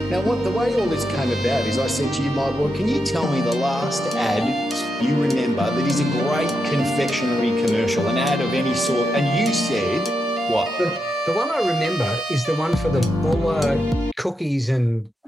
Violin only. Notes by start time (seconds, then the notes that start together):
Already playing: A#4
0.25 A#4
0.78 D#5
0.84 D5
1.14 C5
2.04 G4
2.63 A#4
3.22 D5
3.51 C5
3.82 D5
4.41 F5
4.71 D#5
5.00 A#4
5.60 D5
5.90 C5
6.20 D5
6.79 F5
7.09 D#5
7.39 A#4
7.98 D5
8.27 C5
8.58 D5
9.17 F5
9.47 D#5
9.77 D5
10.36 F5
10.66 D#5
10.95 D5
11.55 F5
11.84 D#5
12.44 D5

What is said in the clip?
Now, what the way all this came about is I said to you, my boy, can you tell me the last ad you remember that is a great confectionery commercial, an ad of any sort? And you said, what? The, the one I remember is the one for the Bulla cookies and